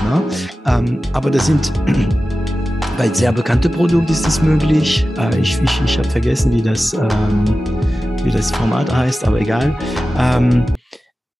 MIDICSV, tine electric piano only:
0, 0, Header, 1, 2, 480
1, 0, Start_track
1, 0, Tempo, 714286
1, 457, Time_signature, 4, 2, 24, 8
1, 7226, End_track
2, 0, Start_track
2, 0, Title_t, "Tine electric piano"
2, 0, Program_c, 0, 4
2, 0, Note_on_c, 0, 54, 77
2, 0, Note_on_c, 0, 59, 73
2, 0, Note_on_c, 0, 63, 70
2, 0, Note_on_c, 0, 64, 70
2, 0, Note_on_c, 0, 68, 83
2, 73, Note_off_c, 0, 54, 0
2, 74, Note_off_c, 0, 59, 0
2, 75, Note_off_c, 0, 63, 0
2, 76, Note_off_c, 0, 64, 0
2, 78, Note_off_c, 0, 68, 0
2, 102, Note_on_c, 0, 54, 89
2, 103, Note_on_c, 0, 59, 83
2, 107, Note_on_c, 0, 63, 80
2, 108, Note_on_c, 0, 64, 81
2, 111, Note_on_c, 0, 68, 98
2, 202, Note_off_c, 0, 54, 0
2, 203, Note_off_c, 0, 59, 0
2, 205, Note_off_c, 0, 63, 0
2, 205, Note_off_c, 0, 64, 0
2, 207, Note_off_c, 0, 68, 0
2, 456, Note_on_c, 0, 54, 77
2, 460, Note_on_c, 0, 57, 74
2, 462, Note_on_c, 0, 61, 71
2, 464, Note_on_c, 0, 64, 73
2, 467, Note_on_c, 0, 68, 89
2, 672, Note_off_c, 0, 54, 0
2, 674, Note_off_c, 0, 57, 0
2, 675, Note_off_c, 0, 61, 0
2, 676, Note_off_c, 0, 64, 0
2, 677, Note_off_c, 0, 68, 0
2, 822, Note_on_c, 0, 54, 98
2, 824, Note_on_c, 0, 57, 85
2, 826, Note_on_c, 0, 61, 87
2, 830, Note_on_c, 0, 64, 91
2, 831, Note_on_c, 0, 68, 102
2, 1149, Note_off_c, 0, 54, 0
2, 1150, Note_off_c, 0, 57, 0
2, 1151, Note_off_c, 0, 61, 0
2, 1153, Note_off_c, 0, 64, 0
2, 1153, Note_off_c, 0, 68, 0
2, 1173, Note_on_c, 0, 54, 93
2, 1175, Note_on_c, 0, 57, 85
2, 1178, Note_on_c, 0, 61, 89
2, 1181, Note_on_c, 0, 64, 85
2, 1184, Note_on_c, 0, 68, 104
2, 1512, Note_off_c, 0, 54, 0
2, 1513, Note_off_c, 0, 57, 0
2, 1515, Note_off_c, 0, 61, 0
2, 1516, Note_off_c, 0, 64, 0
2, 1518, Note_off_c, 0, 68, 0
2, 1538, Note_on_c, 0, 54, 77
2, 1541, Note_on_c, 0, 57, 69
2, 1545, Note_on_c, 0, 61, 70
2, 1547, Note_on_c, 0, 64, 72
2, 1549, Note_on_c, 0, 68, 82
2, 1991, Note_off_c, 0, 54, 0
2, 1992, Note_off_c, 0, 57, 0
2, 1994, Note_off_c, 0, 61, 0
2, 1995, Note_off_c, 0, 64, 0
2, 1996, Note_off_c, 0, 68, 0
2, 2016, Note_on_c, 0, 54, 85
2, 2019, Note_on_c, 0, 57, 79
2, 2021, Note_on_c, 0, 61, 81
2, 2023, Note_on_c, 0, 64, 78
2, 2026, Note_on_c, 0, 68, 97
2, 2147, Note_off_c, 0, 54, 0
2, 2149, Note_off_c, 0, 57, 0
2, 2150, Note_off_c, 0, 61, 0
2, 2151, Note_off_c, 0, 64, 0
2, 2152, Note_off_c, 0, 68, 0
2, 2369, Note_on_c, 0, 54, 77
2, 2373, Note_on_c, 0, 57, 69
2, 2375, Note_on_c, 0, 61, 68
2, 2377, Note_on_c, 0, 64, 72
2, 2379, Note_on_c, 0, 68, 89
2, 2589, Note_off_c, 0, 54, 0
2, 2591, Note_off_c, 0, 57, 0
2, 2591, Note_off_c, 0, 61, 0
2, 2592, Note_off_c, 0, 64, 0
2, 2593, Note_off_c, 0, 68, 0
2, 2739, Note_on_c, 0, 54, 92
2, 2740, Note_on_c, 0, 57, 88
2, 2743, Note_on_c, 0, 61, 82
2, 2746, Note_on_c, 0, 64, 88
2, 2748, Note_on_c, 0, 68, 103
2, 3067, Note_off_c, 0, 54, 0
2, 3068, Note_off_c, 0, 57, 0
2, 3069, Note_off_c, 0, 61, 0
2, 3071, Note_off_c, 0, 64, 0
2, 3072, Note_off_c, 0, 68, 0
2, 3090, Note_on_c, 0, 54, 90
2, 3093, Note_on_c, 0, 57, 86
2, 3095, Note_on_c, 0, 61, 89
2, 3097, Note_on_c, 0, 64, 84
2, 3100, Note_on_c, 0, 68, 105
2, 3430, Note_off_c, 0, 54, 0
2, 3432, Note_off_c, 0, 57, 0
2, 3433, Note_off_c, 0, 61, 0
2, 3434, Note_off_c, 0, 64, 0
2, 3436, Note_off_c, 0, 68, 0
2, 3463, Note_on_c, 0, 54, 74
2, 3465, Note_on_c, 0, 57, 68
2, 3469, Note_on_c, 0, 61, 71
2, 3472, Note_on_c, 0, 64, 69
2, 3473, Note_on_c, 0, 68, 87
2, 3913, Note_off_c, 0, 54, 0
2, 3914, Note_off_c, 0, 57, 0
2, 3916, Note_off_c, 0, 61, 0
2, 3918, Note_off_c, 0, 64, 0
2, 3918, Note_off_c, 0, 68, 0
2, 3939, Note_on_c, 0, 54, 88
2, 3942, Note_on_c, 0, 57, 79
2, 3944, Note_on_c, 0, 61, 83
2, 3948, Note_on_c, 0, 64, 81
2, 3950, Note_on_c, 0, 68, 96
2, 4069, Note_off_c, 0, 54, 0
2, 4070, Note_off_c, 0, 57, 0
2, 4071, Note_off_c, 0, 61, 0
2, 4073, Note_off_c, 0, 64, 0
2, 4074, Note_off_c, 0, 68, 0
2, 4295, Note_on_c, 0, 54, 81
2, 4297, Note_on_c, 0, 59, 70
2, 4298, Note_on_c, 0, 63, 72
2, 4301, Note_on_c, 0, 64, 68
2, 4305, Note_on_c, 0, 68, 86
2, 4511, Note_off_c, 0, 54, 0
2, 4512, Note_off_c, 0, 59, 0
2, 4513, Note_off_c, 0, 63, 0
2, 4514, Note_off_c, 0, 64, 0
2, 4516, Note_off_c, 0, 68, 0
2, 4661, Note_on_c, 0, 54, 93
2, 4664, Note_on_c, 0, 59, 87
2, 4666, Note_on_c, 0, 63, 85
2, 4669, Note_on_c, 0, 64, 89
2, 4670, Note_on_c, 0, 68, 104
2, 4988, Note_off_c, 0, 54, 0
2, 4990, Note_off_c, 0, 59, 0
2, 4991, Note_off_c, 0, 63, 0
2, 4992, Note_off_c, 0, 64, 0
2, 4993, Note_off_c, 0, 68, 0
2, 5016, Note_on_c, 0, 54, 99
2, 5019, Note_on_c, 0, 59, 89
2, 5021, Note_on_c, 0, 63, 86
2, 5023, Note_on_c, 0, 64, 85
2, 5025, Note_on_c, 0, 68, 99
2, 5354, Note_off_c, 0, 54, 0
2, 5355, Note_off_c, 0, 59, 0
2, 5356, Note_off_c, 0, 63, 0
2, 5357, Note_off_c, 0, 64, 0
2, 5358, Note_off_c, 0, 68, 0
2, 5383, Note_on_c, 0, 54, 79
2, 5385, Note_on_c, 0, 59, 72
2, 5388, Note_on_c, 0, 63, 71
2, 5390, Note_on_c, 0, 64, 69
2, 5393, Note_on_c, 0, 68, 83
2, 5833, Note_off_c, 0, 54, 0
2, 5834, Note_off_c, 0, 59, 0
2, 5836, Note_off_c, 0, 63, 0
2, 5837, Note_off_c, 0, 64, 0
2, 5838, Note_off_c, 0, 68, 0
2, 5859, Note_on_c, 0, 54, 89
2, 5862, Note_on_c, 0, 59, 82
2, 5865, Note_on_c, 0, 63, 80
2, 5868, Note_on_c, 0, 64, 78
2, 5870, Note_on_c, 0, 68, 95
2, 5989, Note_off_c, 0, 54, 0
2, 5990, Note_off_c, 0, 59, 0
2, 5991, Note_off_c, 0, 63, 0
2, 5993, Note_off_c, 0, 64, 0
2, 5994, Note_off_c, 0, 68, 0
2, 6214, Note_on_c, 0, 54, 78
2, 6215, Note_on_c, 0, 59, 72
2, 6219, Note_on_c, 0, 63, 71
2, 6220, Note_on_c, 0, 64, 75
2, 6224, Note_on_c, 0, 68, 84
2, 6431, Note_off_c, 0, 54, 0
2, 6432, Note_off_c, 0, 59, 0
2, 6433, Note_off_c, 0, 63, 0
2, 6434, Note_off_c, 0, 64, 0
2, 6436, Note_off_c, 0, 68, 0
2, 6580, Note_on_c, 0, 54, 97
2, 6583, Note_on_c, 0, 59, 86
2, 6586, Note_on_c, 0, 63, 85
2, 6588, Note_on_c, 0, 64, 89
2, 6590, Note_on_c, 0, 68, 102
2, 6907, Note_off_c, 0, 54, 0
2, 6909, Note_off_c, 0, 59, 0
2, 6910, Note_off_c, 0, 63, 0
2, 6911, Note_off_c, 0, 64, 0
2, 6912, Note_off_c, 0, 68, 0
2, 6933, Note_on_c, 0, 54, 95
2, 6936, Note_on_c, 0, 59, 87
2, 6937, Note_on_c, 0, 63, 88
2, 6942, Note_on_c, 0, 64, 87
2, 6944, Note_on_c, 0, 68, 104
2, 7226, Note_off_c, 0, 54, 0
2, 7226, Note_off_c, 0, 59, 0
2, 7226, Note_off_c, 0, 63, 0
2, 7226, Note_off_c, 0, 64, 0
2, 7226, Note_off_c, 0, 68, 0
2, 7226, End_track
0, 0, End_of_file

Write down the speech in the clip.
Ne? Ähm, aber das sind bei sehr bekannten Produkten ist es möglich. Äh, ich ich, ich habe vergessen, wie das, ähm, wie das Format heißt, aber egal. Ähm,